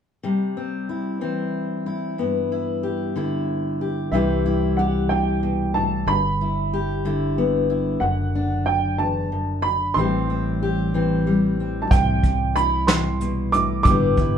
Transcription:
0.23 1.21 C3 medium
0.23 2.19 G3 soft
0.57 1.20 C4 soft
0.89 1.86 E4 soft
1.21 3.15 E3 soft
1.21 2.15 C4 soft
1.86 2.51 E4 soft
2.18 4.09 G2 soft
2.18 4.10 B3 soft
2.52 3.15 E4 soft
2.83 3.80 G4 soft
3.16 4.13 D3 medium
3.16 4.10 E4 soft
3.81 4.09 G4 soft
4.12 6.03 C2 medium
4.12 5.09 C3 medium
4.12 6.04 E3 soft
4.12 7.38 G3 soft
4.12 4.45 E4 soft
4.12 4.79 G4 soft
4.12 4.79 E5 medium
4.46 6.04 E4 soft
4.77 6.04 G4 medium
4.77 5.11 F#5 medium
5.09 5.42 C3 medium
5.09 5.77 G5 medium
5.43 5.75 B2 medium
5.74 6.08 A2 soft
5.74 6.08 A5 medium
6.07 7.98 G1 medium
6.07 7.99 G2 medium
6.07 7.33 B5 medium
6.41 7.04 E4 soft
6.73 7.99 G4 medium
7.05 9.97 D3 medium
7.05 7.69 E4 medium
7.38 7.99 B3 soft
7.70 7.98 E4 soft
8.00 9.92 F#1 medium
8.00 8.99 F#2 medium
8.00 8.68 F#5 medium
8.35 9.93 D4 soft
8.66 9.00 G5 medium
8.98 9.32 E2 medium
8.98 9.60 A5 medium
9.32 9.64 F#2 medium
9.62 9.97 B5 medium
9.94 11.87 A1 medium
9.94 11.91 A2 medium
9.94 10.94 E3 medium
9.94 11.27 G3 soft
9.94 11.21 C6 medium
9.99 10.30 C4 medium
9.99 10.62 G4 medium
10.30 10.95 C4 soft
10.62 12.57 G4 medium
10.94 13.87 E3 medium
10.94 11.59 C4 soft
11.27 13.86 G3 soft
11.60 11.88 C4 soft
11.82 11.90 A5 medium
11.91 13.82 C2 medium
11.91 12.87 C3 medium
11.91 12.52 G5 medium
11.91 kick loud
11.91 closed hi-hat medium
12.23 kick medium
12.23 closed hi-hat soft
12.56 13.86 E4 medium
12.56 12.86 B5 medium
12.56 closed hi-hat soft
12.87 13.21 C3 medium
12.87 13.55 C6 medium
12.87 snare medium
12.87 closed hi-hat medium
13.21 13.53 B2 medium
13.21 closed hi-hat soft
13.52 13.86 A2 soft
13.52 13.82 D6 medium
13.52 closed hi-hat soft
13.83 14.37 G1 medium
13.83 14.37 G2 medium
13.83 14.37 D6 medium
13.83 kick medium
13.83 closed hi-hat medium
13.87 14.37 D3 medium
13.87 14.37 B3 medium
13.87 14.18 E4 medium
13.87 14.37 G4 medium
14.17 14.37 E4 soft
14.17 kick medium
14.17 closed hi-hat soft

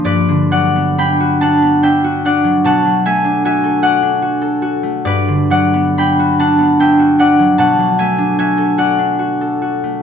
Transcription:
0.00 1.22 G3 soft
0.00 0.97 D4 medium
0.04 2.67 G2 medium
0.04 3.96 B4 medium
0.04 0.52 D5 medium
0.29 2.67 D3 medium
0.51 2.43 F#3 soft
0.51 2.25 D5 medium
0.51 1.41 F#5 medium
0.76 1.61 B3 medium
0.98 1.40 D4 medium
0.98 1.82 G5 medium
0.98 4.88 B5 medium
1.20 2.03 F#4 medium
1.41 1.82 D4 medium
1.41 2.24 F#5 medium
1.41 2.11 A5 medium
1.62 5.52 B3 medium
1.83 2.24 D4 medium
1.83 2.68 E5 medium
1.83 2.68 G5 medium
2.04 3.44 F#4 medium
2.25 3.23 D4 medium
2.25 3.82 D5 medium
2.25 2.65 F#5 medium
2.44 2.84 F#3 medium
2.64 5.09 B2 medium
2.64 3.81 F#5 medium
2.64 5.09 A5 loud
2.85 5.49 F#3 medium
3.05 4.82 A3 soft
3.05 3.45 E5 medium
3.05 3.44 G#5 loud
3.25 4.01 D4 medium
3.45 3.81 F#4 medium
3.45 5.10 E5 medium
3.45 5.10 G#5 medium
3.64 4.40 A4 medium
3.82 4.21 F#4 medium
3.82 5.04 D5 medium
3.82 5.50 F#5 medium
4.03 5.96 D4 medium
4.22 4.61 F#4 medium
4.42 5.09 A4 medium
4.62 6.18 F#4 medium
4.83 5.09 A3 medium
5.05 7.63 G2 medium
5.05 8.97 B4 medium
5.05 5.50 D5 loud
5.28 7.63 D3 medium
5.50 7.38 F#3 medium
5.50 7.19 D5 medium
5.50 6.39 F#5 medium
5.74 6.57 B3 medium
5.97 6.38 D4 medium
5.97 6.79 G5 medium
5.97 9.88 B5 loud
6.19 6.98 F#4 medium
6.39 6.79 D4 medium
6.39 7.18 F#5 medium
6.39 7.07 A5 loud
6.59 10.02 B3 medium
6.79 7.18 D4 medium
6.79 7.63 E5 medium
6.79 7.62 G5 loud
6.99 8.38 F#4 medium
7.18 8.17 D4 medium
7.18 8.78 D5 medium
7.18 7.58 F#5 medium
7.39 7.78 F#3 soft
7.58 10.02 B2 medium
7.58 8.77 F#5 medium
7.58 10.02 A5 loud
7.79 10.02 F#3 medium
7.98 9.82 A3 soft
7.98 8.38 E5 medium
7.98 8.37 G#5 medium
8.18 8.97 D4 medium
8.39 8.77 F#4 medium
8.39 10.02 E5 medium
8.39 10.02 G#5 medium
8.58 9.40 A4 medium
8.78 9.18 F#4 medium
8.78 10.02 D5 medium
8.78 10.02 F#5 medium
8.99 10.02 D4 medium
9.19 9.60 F#4 medium
9.41 10.02 A4 medium
9.62 10.02 F#4 medium
9.84 10.02 A3 soft

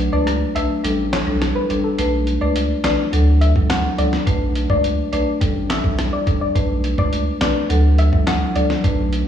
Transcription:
0.12 0.39 C#2 medium
0.12 0.52 A3 medium
0.12 0.52 D4 medium
0.12 0.52 B4 medium
0.12 0.21 D5 medium
0.27 cross-stick medium
0.27 closed hi-hat medium
0.55 0.69 B1 medium
0.55 0.82 A3 medium
0.55 0.82 D4 medium
0.55 0.82 B4 medium
0.55 0.64 E5 medium
0.55 closed hi-hat medium
0.84 1.23 A1 loud
0.84 1.23 G3 medium
0.84 1.24 D4 medium
0.84 1.24 A4 loud
0.84 closed hi-hat medium
1.13 1.21 C#5 medium
1.13 snare loud
1.13 clap medium
1.13 closed hi-hat soft
1.27 1.53 B1 loud
1.27 1.66 G3 medium
1.27 1.67 D4 medium
1.27 1.67 A4 medium
1.42 cross-stick medium
1.42 snare medium
1.42 closed hi-hat medium
1.55 1.64 B4 medium
1.70 1.83 A1 medium
1.70 1.96 G3 medium
1.70 1.96 D4 medium
1.70 1.96 A4 medium
1.70 closed hi-hat soft
1.84 1.93 A4 medium
1.98 2.37 B1 loud
1.98 2.38 A3 loud
1.98 2.38 D4 medium
1.98 2.38 B4 loud
1.98 closed hi-hat medium
2.27 closed hi-hat soft
2.41 2.67 C#2 medium
2.41 2.81 A3 medium
2.41 2.81 D4 medium
2.41 2.81 B4 medium
2.41 2.50 D5 medium
2.56 closed hi-hat medium
2.84 2.97 B1 medium
2.84 3.10 A3 medium
2.84 3.11 D4 medium
2.84 3.11 B4 medium
2.84 2.93 D5 medium
2.84 snare loud
2.84 clap medium
2.84 closed hi-hat medium
3.13 3.52 D2 loud
3.13 3.52 F#3 medium
3.13 3.52 D4 medium
3.13 3.52 A4 loud
3.13 closed hi-hat medium
3.41 3.50 E5 medium
3.41 closed hi-hat soft
3.56 3.81 C#2 loud
3.56 3.95 F#3 medium
3.56 3.95 D4 medium
3.56 3.95 A4 medium
3.56 kick medium
3.70 3.78 F#5 medium
3.70 cross-stick medium
3.70 snare loud
3.70 clap loud
3.70 closed hi-hat medium
3.98 4.11 C#2 medium
3.98 4.25 F#3 medium
3.98 4.25 D4 medium
3.98 4.25 A4 medium
3.98 4.07 D5 medium
3.98 closed hi-hat soft
4.13 snare medium
4.27 4.66 B1 loud
4.27 4.66 A3 loud
4.27 4.66 D4 medium
4.27 4.67 B4 loud
4.27 kick loud
4.27 closed hi-hat medium
4.55 closed hi-hat soft
4.70 4.96 C#2 medium
4.70 5.09 A3 medium
4.70 5.09 D4 medium
4.70 5.10 B4 medium
4.70 4.78 D5 medium
4.70 kick medium
4.84 closed hi-hat medium
5.12 5.26 B1 medium
5.12 5.39 A3 medium
5.12 5.39 D4 medium
5.12 5.39 B4 medium
5.12 5.21 D5 medium
5.12 closed hi-hat medium
5.41 5.80 A1 loud
5.41 5.81 G3 medium
5.41 5.81 D4 medium
5.41 5.81 A4 loud
5.41 kick medium
5.41 closed hi-hat medium
5.70 5.78 E5 medium
5.70 snare loud
5.70 clap medium
5.70 closed hi-hat soft
5.84 6.10 B1 medium
5.84 6.23 G3 medium
5.84 6.24 D4 medium
5.84 6.24 A4 medium
5.84 kick medium
5.99 cross-stick loud
5.99 snare medium
5.99 closed hi-hat medium
6.13 6.21 D5 medium
6.27 6.40 A1 medium
6.27 6.53 G3 medium
6.27 6.53 D4 medium
6.27 6.53 A4 medium
6.27 kick loud
6.27 closed hi-hat soft
6.41 6.50 D5 medium
6.55 6.94 B1 loud
6.55 6.95 A3 loud
6.55 6.95 D4 medium
6.55 6.95 B4 loud
6.55 kick loud
6.55 closed hi-hat medium
6.84 closed hi-hat soft
6.98 7.24 C#2 medium
6.98 7.38 A3 medium
6.98 7.38 D4 medium
6.98 7.38 B4 medium
6.98 7.07 D5 medium
6.98 kick medium
7.13 closed hi-hat medium
7.41 7.54 B1 medium
7.41 7.68 A3 medium
7.41 7.68 D4 medium
7.41 7.68 B4 medium
7.41 7.50 D5 medium
7.41 snare loud
7.41 clap medium
7.41 closed hi-hat medium
7.70 8.09 D2 loud
7.70 8.09 F#3 medium
7.70 8.09 D4 medium
7.70 8.10 A4 loud
7.70 closed hi-hat medium
7.98 8.07 E5 medium
7.98 closed hi-hat soft
8.12 8.39 C#2 loud
8.12 8.52 F#3 medium
8.12 8.52 D4 medium
8.12 8.52 A4 medium
8.12 kick medium
8.27 8.36 F#5 medium
8.27 cross-stick loud
8.27 snare loud
8.27 clap loud
8.27 closed hi-hat medium
8.55 8.68 C#2 medium
8.55 8.82 F#3 medium
8.55 8.82 D4 medium
8.55 8.82 A4 medium
8.55 8.64 D5 medium
8.55 closed hi-hat soft
8.70 snare medium
8.84 9.23 B1 loud
8.84 9.24 A3 loud
8.84 9.24 D4 medium
8.84 9.24 B4 loud
8.84 kick loud
8.84 closed hi-hat medium
9.13 closed hi-hat soft

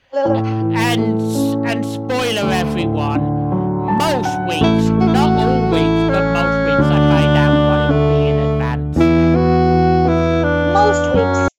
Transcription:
0.25 2.39 A2 soft
0.61 2.03 E3 soft
0.98 2.39 A3 soft
1.35 2.40 C#4 soft
2.43 4.57 D2 soft
2.79 4.21 A2 soft
3.15 4.57 D3 soft
3.52 4.58 F#3 soft
3.88 4.22 A5 soft
4.25 4.59 F#5 soft
4.61 6.76 A1 medium
4.61 4.96 A3 soft
4.61 4.79 E4 medium
4.98 5.33 A3 soft
4.98 5.09 F#4 medium
5.07 5.15 E4 medium
5.14 5.74 F#4 medium
5.35 5.70 A3 soft
5.72 6.77 A3 soft
5.72 6.11 E4 medium
6.09 6.83 C#4 medium
6.78 8.93 D2 medium
6.78 7.15 D3 soft
6.78 7.92 D4 medium
7.16 7.51 D3 soft
7.53 7.87 D3 soft
7.88 8.94 D3 soft
7.88 8.71 A3 medium
8.96 11.09 E2 medium
8.96 9.68 E3 medium
9.00 9.37 E4 medium
9.34 10.04 B3 soft
9.34 10.09 F#4 medium
9.70 11.10 E3 soft
10.05 11.11 B3 soft
10.05 10.45 E4 medium
10.43 11.15 D4 medium
11.14 11.48 F#2 medium
11.14 11.48 F#3 soft
11.14 11.48 C#4 medium

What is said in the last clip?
la, la. and and spoiler everyone. Most weeks, not all weeks, but most weeks, I find out what it'll be in advance. Most weeks,